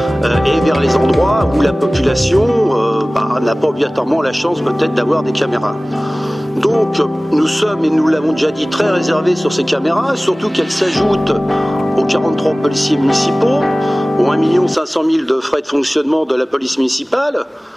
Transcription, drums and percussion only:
0, 0, Header, 1, 2, 480
1, 0, Start_track
1, 0, Key_signature, 1, "major"
1, 0, Tempo, 530973
1, 308, Time_signature, 4, 2, 24, 8
1, 13332, End_track
2, 0, Start_track
2, 0, Title_t, "Drums"
2, 75, Note_on_c, 9, 82, 64
2, 165, Note_off_c, 9, 82, 0
2, 204, Note_on_c, 9, 82, 96
2, 295, Note_off_c, 9, 82, 0
2, 309, Note_on_c, 9, 36, 112
2, 310, Note_on_c, 9, 82, 76
2, 320, Note_on_c, 9, 64, 71
2, 399, Note_off_c, 9, 36, 0
2, 400, Note_off_c, 9, 82, 0
2, 410, Note_off_c, 9, 64, 0
2, 441, Note_on_c, 9, 45, 97
2, 442, Note_on_c, 9, 82, 54
2, 532, Note_off_c, 9, 45, 0
2, 533, Note_off_c, 9, 82, 0
2, 551, Note_on_c, 9, 82, 61
2, 557, Note_on_c, 9, 64, 79
2, 641, Note_off_c, 9, 82, 0
2, 647, Note_off_c, 9, 64, 0
2, 675, Note_on_c, 9, 37, 114
2, 676, Note_on_c, 9, 26, 92
2, 683, Note_on_c, 9, 82, 94
2, 691, Note_on_c, 9, 61, 79
2, 766, Note_off_c, 9, 26, 0
2, 766, Note_off_c, 9, 37, 0
2, 773, Note_off_c, 9, 82, 0
2, 781, Note_off_c, 9, 61, 0
2, 795, Note_on_c, 9, 60, 78
2, 796, Note_on_c, 9, 82, 73
2, 886, Note_off_c, 9, 60, 0
2, 887, Note_off_c, 9, 82, 0
2, 919, Note_on_c, 9, 82, 59
2, 1010, Note_off_c, 9, 82, 0
2, 1026, Note_on_c, 9, 46, 69
2, 1026, Note_on_c, 9, 82, 51
2, 1027, Note_on_c, 9, 37, 92
2, 1028, Note_on_c, 9, 26, 73
2, 1031, Note_on_c, 9, 36, 84
2, 1031, Note_on_c, 9, 45, 95
2, 1117, Note_off_c, 9, 46, 0
2, 1117, Note_off_c, 9, 82, 0
2, 1118, Note_off_c, 9, 26, 0
2, 1118, Note_off_c, 9, 37, 0
2, 1122, Note_off_c, 9, 36, 0
2, 1122, Note_off_c, 9, 45, 0
2, 1160, Note_on_c, 9, 82, 88
2, 1250, Note_off_c, 9, 82, 0
2, 1269, Note_on_c, 9, 64, 82
2, 1270, Note_on_c, 9, 36, 99
2, 1271, Note_on_c, 9, 48, 64
2, 1271, Note_on_c, 9, 82, 92
2, 1359, Note_off_c, 9, 64, 0
2, 1361, Note_off_c, 9, 36, 0
2, 1361, Note_off_c, 9, 48, 0
2, 1361, Note_off_c, 9, 82, 0
2, 1403, Note_on_c, 9, 82, 58
2, 1493, Note_off_c, 9, 82, 0
2, 1509, Note_on_c, 9, 61, 76
2, 1510, Note_on_c, 9, 47, 71
2, 1513, Note_on_c, 9, 82, 56
2, 1599, Note_off_c, 9, 61, 0
2, 1600, Note_off_c, 9, 47, 0
2, 1603, Note_off_c, 9, 82, 0
2, 1636, Note_on_c, 9, 82, 99
2, 1640, Note_on_c, 9, 47, 72
2, 1726, Note_off_c, 9, 82, 0
2, 1730, Note_off_c, 9, 47, 0
2, 1745, Note_on_c, 9, 82, 74
2, 1748, Note_on_c, 9, 36, 97
2, 1748, Note_on_c, 9, 45, 90
2, 1754, Note_on_c, 9, 60, 75
2, 1835, Note_off_c, 9, 82, 0
2, 1838, Note_off_c, 9, 36, 0
2, 1838, Note_off_c, 9, 45, 0
2, 1845, Note_off_c, 9, 60, 0
2, 1878, Note_on_c, 9, 82, 41
2, 1879, Note_on_c, 9, 61, 89
2, 1968, Note_off_c, 9, 82, 0
2, 1970, Note_off_c, 9, 61, 0
2, 1988, Note_on_c, 9, 43, 109
2, 1992, Note_on_c, 9, 46, 89
2, 1992, Note_on_c, 9, 82, 62
2, 2079, Note_off_c, 9, 43, 0
2, 2082, Note_off_c, 9, 46, 0
2, 2082, Note_off_c, 9, 82, 0
2, 2120, Note_on_c, 9, 43, 98
2, 2122, Note_on_c, 9, 82, 94
2, 2210, Note_off_c, 9, 43, 0
2, 2212, Note_off_c, 9, 82, 0
2, 13332, End_track
0, 0, End_of_file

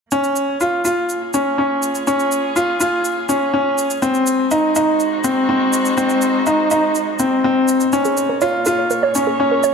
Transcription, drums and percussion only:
0, 0, Header, 1, 2, 480
1, 0, Start_track
1, 0, Key_signature, -5, "minor"
1, 0, Tempo, 487805
1, 120, Time_signature, 4, 2, 24, 8
1, 9577, End_track
2, 0, Start_track
2, 0, Title_t, "Drums"
2, 115, Note_on_c, 9, 82, 31
2, 213, Note_off_c, 9, 82, 0
2, 235, Note_on_c, 9, 82, 23
2, 333, Note_off_c, 9, 82, 0
2, 354, Note_on_c, 9, 82, 47
2, 452, Note_off_c, 9, 82, 0
2, 596, Note_on_c, 9, 82, 29
2, 694, Note_off_c, 9, 82, 0
2, 836, Note_on_c, 9, 82, 45
2, 935, Note_off_c, 9, 82, 0
2, 1077, Note_on_c, 9, 82, 30
2, 1175, Note_off_c, 9, 82, 0
2, 1317, Note_on_c, 9, 82, 48
2, 1415, Note_off_c, 9, 82, 0
2, 1798, Note_on_c, 9, 82, 51
2, 1896, Note_off_c, 9, 82, 0
2, 1918, Note_on_c, 9, 82, 33
2, 2016, Note_off_c, 9, 82, 0
2, 2039, Note_on_c, 9, 82, 35
2, 2138, Note_off_c, 9, 82, 0
2, 2161, Note_on_c, 9, 82, 24
2, 2260, Note_off_c, 9, 82, 0
2, 2280, Note_on_c, 9, 82, 50
2, 2379, Note_off_c, 9, 82, 0
2, 2521, Note_on_c, 9, 82, 34
2, 2620, Note_off_c, 9, 82, 0
2, 2760, Note_on_c, 9, 82, 51
2, 2858, Note_off_c, 9, 82, 0
2, 3000, Note_on_c, 9, 82, 34
2, 3098, Note_off_c, 9, 82, 0
2, 3240, Note_on_c, 9, 82, 53
2, 3338, Note_off_c, 9, 82, 0
2, 3721, Note_on_c, 9, 82, 49
2, 3820, Note_off_c, 9, 82, 0
2, 3842, Note_on_c, 9, 82, 36
2, 3940, Note_off_c, 9, 82, 0
2, 3960, Note_on_c, 9, 82, 36
2, 4058, Note_off_c, 9, 82, 0
2, 4078, Note_on_c, 9, 82, 23
2, 4177, Note_off_c, 9, 82, 0
2, 4198, Note_on_c, 9, 82, 54
2, 4296, Note_off_c, 9, 82, 0
2, 4440, Note_on_c, 9, 82, 35
2, 4539, Note_off_c, 9, 82, 0
2, 4678, Note_on_c, 9, 82, 46
2, 4777, Note_off_c, 9, 82, 0
2, 4920, Note_on_c, 9, 82, 35
2, 5018, Note_off_c, 9, 82, 0
2, 5158, Note_on_c, 9, 82, 54
2, 5257, Note_off_c, 9, 82, 0
2, 5638, Note_on_c, 9, 82, 55
2, 5737, Note_off_c, 9, 82, 0
2, 5760, Note_on_c, 9, 82, 38
2, 5858, Note_off_c, 9, 82, 0
2, 5881, Note_on_c, 9, 82, 37
2, 5980, Note_off_c, 9, 82, 0
2, 5998, Note_on_c, 9, 82, 25
2, 6096, Note_off_c, 9, 82, 0
2, 6118, Note_on_c, 9, 82, 52
2, 6216, Note_off_c, 9, 82, 0
2, 6360, Note_on_c, 9, 82, 31
2, 6459, Note_off_c, 9, 82, 0
2, 6600, Note_on_c, 9, 82, 47
2, 6699, Note_off_c, 9, 82, 0
2, 6840, Note_on_c, 9, 82, 34
2, 6938, Note_off_c, 9, 82, 0
2, 7078, Note_on_c, 9, 82, 55
2, 7176, Note_off_c, 9, 82, 0
2, 7559, Note_on_c, 9, 82, 53
2, 7657, Note_off_c, 9, 82, 0
2, 7679, Note_on_c, 9, 82, 37
2, 7778, Note_off_c, 9, 82, 0
2, 7800, Note_on_c, 9, 82, 36
2, 7898, Note_off_c, 9, 82, 0
2, 7922, Note_on_c, 9, 82, 25
2, 8020, Note_off_c, 9, 82, 0
2, 8041, Note_on_c, 9, 82, 50
2, 8140, Note_off_c, 9, 82, 0
2, 8279, Note_on_c, 9, 82, 32
2, 8378, Note_off_c, 9, 82, 0
2, 8517, Note_on_c, 9, 82, 48
2, 8615, Note_off_c, 9, 82, 0
2, 8763, Note_on_c, 9, 82, 34
2, 8861, Note_off_c, 9, 82, 0
2, 9002, Note_on_c, 9, 82, 54
2, 9100, Note_off_c, 9, 82, 0
2, 9481, Note_on_c, 9, 82, 53
2, 9577, Note_off_c, 9, 82, 0
2, 9577, End_track
0, 0, End_of_file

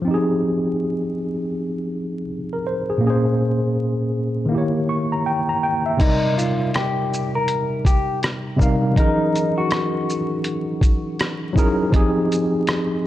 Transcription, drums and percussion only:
0, 0, Header, 1, 2, 480
1, 0, Start_track
1, 0, Key_signature, -3, "minor"
1, 0, Tempo, 740741
1, 48, Time_signature, 4, 2, 24, 8
1, 8466, End_track
2, 0, Start_track
2, 0, Title_t, "Drums"
2, 3886, Note_on_c, 9, 49, 80
2, 3887, Note_on_c, 9, 36, 108
2, 3893, Note_on_c, 9, 42, 67
2, 3951, Note_off_c, 9, 49, 0
2, 3952, Note_off_c, 9, 36, 0
2, 3958, Note_off_c, 9, 42, 0
2, 4140, Note_on_c, 9, 42, 42
2, 4140, Note_on_c, 9, 82, 44
2, 4205, Note_off_c, 9, 42, 0
2, 4205, Note_off_c, 9, 82, 0
2, 4370, Note_on_c, 9, 42, 57
2, 4378, Note_on_c, 9, 37, 104
2, 4434, Note_off_c, 9, 42, 0
2, 4443, Note_off_c, 9, 37, 0
2, 4625, Note_on_c, 9, 82, 46
2, 4690, Note_off_c, 9, 82, 0
2, 4847, Note_on_c, 9, 42, 80
2, 4911, Note_off_c, 9, 42, 0
2, 5086, Note_on_c, 9, 36, 90
2, 5096, Note_on_c, 9, 42, 48
2, 5096, Note_on_c, 9, 82, 50
2, 5151, Note_off_c, 9, 36, 0
2, 5161, Note_off_c, 9, 42, 0
2, 5161, Note_off_c, 9, 82, 0
2, 5332, Note_on_c, 9, 42, 62
2, 5340, Note_on_c, 9, 37, 97
2, 5397, Note_off_c, 9, 42, 0
2, 5405, Note_off_c, 9, 37, 0
2, 5569, Note_on_c, 9, 36, 79
2, 5580, Note_on_c, 9, 82, 47
2, 5633, Note_off_c, 9, 36, 0
2, 5645, Note_off_c, 9, 82, 0
2, 5808, Note_on_c, 9, 36, 101
2, 5815, Note_on_c, 9, 42, 68
2, 5873, Note_off_c, 9, 36, 0
2, 5880, Note_off_c, 9, 42, 0
2, 6062, Note_on_c, 9, 42, 41
2, 6062, Note_on_c, 9, 82, 40
2, 6127, Note_off_c, 9, 42, 0
2, 6127, Note_off_c, 9, 82, 0
2, 6290, Note_on_c, 9, 42, 54
2, 6298, Note_on_c, 9, 37, 115
2, 6355, Note_off_c, 9, 42, 0
2, 6363, Note_off_c, 9, 37, 0
2, 6543, Note_on_c, 9, 82, 46
2, 6608, Note_off_c, 9, 82, 0
2, 6767, Note_on_c, 9, 42, 74
2, 6832, Note_off_c, 9, 42, 0
2, 7007, Note_on_c, 9, 36, 89
2, 7016, Note_on_c, 9, 42, 46
2, 7016, Note_on_c, 9, 82, 46
2, 7072, Note_off_c, 9, 36, 0
2, 7081, Note_off_c, 9, 42, 0
2, 7081, Note_off_c, 9, 82, 0
2, 7254, Note_on_c, 9, 42, 65
2, 7262, Note_on_c, 9, 37, 106
2, 7319, Note_off_c, 9, 42, 0
2, 7327, Note_off_c, 9, 37, 0
2, 7489, Note_on_c, 9, 36, 86
2, 7501, Note_on_c, 9, 82, 50
2, 7554, Note_off_c, 9, 36, 0
2, 7566, Note_off_c, 9, 82, 0
2, 7728, Note_on_c, 9, 36, 117
2, 7735, Note_on_c, 9, 42, 73
2, 7793, Note_off_c, 9, 36, 0
2, 7800, Note_off_c, 9, 42, 0
2, 7983, Note_on_c, 9, 42, 42
2, 7983, Note_on_c, 9, 82, 40
2, 8048, Note_off_c, 9, 42, 0
2, 8048, Note_off_c, 9, 82, 0
2, 8212, Note_on_c, 9, 42, 59
2, 8220, Note_on_c, 9, 37, 109
2, 8277, Note_off_c, 9, 42, 0
2, 8285, Note_off_c, 9, 37, 0
2, 8466, End_track
0, 0, End_of_file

